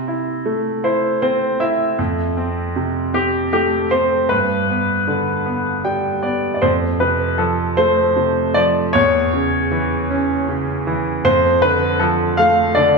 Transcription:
Already playing: C3
0.08 E4
0.46 A3
0.84 E4 C5
1.22 C4 C5
1.60 E4 E5
1.99 F2
2.37 C4
2.76 C3
3.14 C4 G4
3.53 A3 G4
3.91 C4 C5
4.29 G2 B4
4.69 B3
5.07 D3
5.46 B3
5.84 G3 G5
6.23 B3 D5
6.54 D5
6.62 F2 C5
7.00 C3 B4
7.38 F3 A4
7.77 A3 C5
8.16 C3
8.54 F3 D5
8.93 E2 C#5
9.33 C#3
9.71 E3
10.10 C#4
10.49 C#3
10.87 E3
11.25 F2 C5
11.62 D3 B4
11.99 F3 A4
12.37 A3 F5
12.75 D3 D5

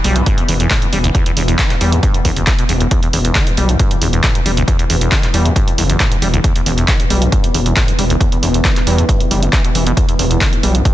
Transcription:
Already playing: E3 B3
0.04 B1 G3, open hi-hat
0.16 E2, closed hi-hat
0.26 G2, kick, closed hi-hat
0.38 E2, closed hi-hat
0.48 E1 E2, open hi-hat
0.60 E2, closed hi-hat
0.71 A2, kick, clap, closed hi-hat
0.82 E2, closed hi-hat
0.93 E1 G3, open hi-hat
1.04 D2, closed hi-hat
1.15 E2, kick, closed hi-hat
1.26 E2, closed hi-hat
1.37 E1 E2, open hi-hat
1.48 E2, closed hi-hat
1.59 E3, kick, clap, closed hi-hat
1.70 E2, clap, closed hi-hat
1.81 E2 G3, open hi-hat
1.92 E2, closed hi-hat
2.03 G2, kick, closed hi-hat
2.14 E2, closed hi-hat
2.25 F#1 E2, kick, open hi-hat
2.36 E2, closed hi-hat
2.47 E3, kick, clap, closed hi-hat
2.59 B2, closed hi-hat
2.69 E1 E2, open hi-hat
2.81 E2, closed hi-hat
2.91 E2 E3 B3, kick, closed hi-hat
3.03 E2, closed hi-hat
3.13 E1 E2, open hi-hat
3.25 E2, closed hi-hat
3.35 E3, kick, clap, closed hi-hat
3.47 E2, closed hi-hat
3.57 B1 G3, open hi-hat
3.69 E2, closed hi-hat
3.79 G2, kick, closed hi-hat
3.91 E2, closed hi-hat
4.02 E1 E2, open hi-hat
4.13 E2, closed hi-hat
4.24 kick, clap, closed hi-hat
4.35 E2, closed hi-hat
4.46 E1 G3, open hi-hat
4.57 D2, closed hi-hat
4.68 E2, kick, closed hi-hat
4.79 E2, closed hi-hat
4.90 E1 E2, open hi-hat
5.01 E2, closed hi-hat
5.12 E3, kick, clap, closed hi-hat
5.23 E2, clap, closed hi-hat
5.34 E2 G3, open hi-hat
5.45 E2, closed hi-hat
5.56 G2, kick, closed hi-hat
5.68 E2, closed hi-hat
5.78 F#1 E2, open hi-hat
5.90 E2, closed hi-hat
6.00 A2, kick, clap, closed hi-hat
6.12 E2, closed hi-hat
6.22 E1 G3, open hi-hat
6.34 D2, closed hi-hat
6.44 E2, kick, closed hi-hat
6.55 E2, closed hi-hat
6.66 E1 E2, open hi-hat
6.78 E2, closed hi-hat
6.88 E3, kick, clap, closed hi-hat
7.00 E2, closed hi-hat
7.10 B1 G3, open hi-hat
7.22 E2, closed hi-hat
7.32 G2, kick, closed hi-hat
7.44 E2, closed hi-hat
7.54 E1 E2, open hi-hat
7.66 E2, closed hi-hat
7.76 A2, kick, clap, closed hi-hat
7.88 E2, closed hi-hat
7.98 E1 G3, open hi-hat
8.10 D2, closed hi-hat
8.21 E2, kick, closed hi-hat
8.32 E2, closed hi-hat
8.42 E1 E2, open hi-hat
8.54 E2, closed hi-hat
8.65 E3, kick, clap, closed hi-hat
8.76 E2, clap, closed hi-hat
8.87 E2 G3, open hi-hat
8.98 E2, closed hi-hat
9.09 G2, kick, closed hi-hat
9.20 E2, closed hi-hat
9.31 F#1 G3, open hi-hat
9.42 E2, closed hi-hat
9.53 E3, kick, clap, closed hi-hat
9.65 B2, closed hi-hat
9.75 E1 E3, open hi-hat
9.87 B2, closed hi-hat
9.97 E2, kick, closed hi-hat
10.09 E2, closed hi-hat
10.19 E1 E2, open hi-hat
10.31 E2, closed hi-hat
10.41 E3, kick, clap, closed hi-hat
10.53 E2, closed hi-hat
10.63 B1 G3, open hi-hat
10.75 E2, closed hi-hat
10.85 G2, kick, closed hi-hat

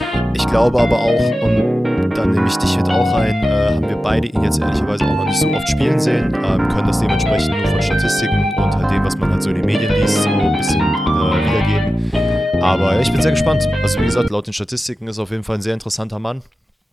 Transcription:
0.02 F4
0.13 B1 D#3 G#3 C#4 F#4 G#4
0.39 D#3 G#3 C#4 F#4 A#4
0.52 A#1
0.67 muted fretless electric bass stroke
0.78 A#1 D#3 G#3 C#4 F#4 B4 F5
1.06 D#5, muted fretless electric bass stroke
1.19 B2
1.33 C#5
1.45 A#1
1.57 B2 D#3 G#3 C#4 F#4 G#4
1.85 D#3 G#3 C#4 F#4 A#4
1.98 F#2
2.11 D#3 G#3 C#4 F#4 A#4
2.24 F#2
2.37 D#3 G#3 C#4 F#4 B4
2.63 F#2
2.90 F#5
3.17 B1 F5
3.42 C#2 D#5
3.69 D#2
3.82 D3 G3 C4 F4 A#4
3.96 muted fretless electric bass stroke
4.09 D#2
4.35 D#2 D3 G3 C4 F4 A#4
4.61 D3 G3 C4 F4 C5
4.74 D2
4.89 muted fretless electric bass stroke
5.00 D2 D3 G3 C4 F4 A#4 A5
5.28 G5, muted fretless electric bass stroke
5.41 D#3
5.53 F5
5.68 D2
5.80 D3 D#3 G3 C4 F4 A4
6.06 D3 G3 C4 F4 C5
6.21 A#1
6.33 D3 G3 C4 F4 G4
6.48 A#1
6.58 D3 G3 C4 F4 A#4
6.85 A#1
7.10 G5
7.26 E5
7.38 D#2 F5
7.52 A#4
7.64 G#1 D3 G3 C4 F4 A#4 D5
7.79 F5
7.90 G#1 G5
8.04 D3 G3 C4 F4 G4
8.18 muted fretless electric bass stroke
8.32 G#1
8.57 G#1 D3 G3 C4 F4 A#4
8.83 D3 G3 C4 F4 C5
8.97 G1
9.11 muted fretless electric bass stroke
9.22 G1 D3 G3 C4 F4 A#4
9.50 muted fretless electric bass stroke
9.63 G#2
9.75 D5
9.90 G1 B4
10.01 G#2 D3 G3 C4 F4 A#4 C5
10.16 D#5
10.27 D3 G3 C4 F4 G#4 G#5
10.41 D#2 F#5
10.54 D3 G3 C4 F4 C5 G5
10.69 D#2 G#5
10.80 D3 G3 C4 F4 A#4 A#5
10.95 C6
11.07 D#2 D6
11.22 C6
11.32 D5 A#5
11.48 G#5
11.61 G#1 G5
11.87 A#1
12.13 A#1 C3 F3 A#3 D#4 G#4 D#5
12.53 F2 C3 F3 A#3 D#4 G#4
12.67 F5
12.91 C3 F3 A#3 D#4 A#4
13.06 A#1
13.19 D#2 D#5
13.46 G1
13.73 C5
13.97 F1 C3 F3 A#3 D#4 G4 A#4
14.24 F1

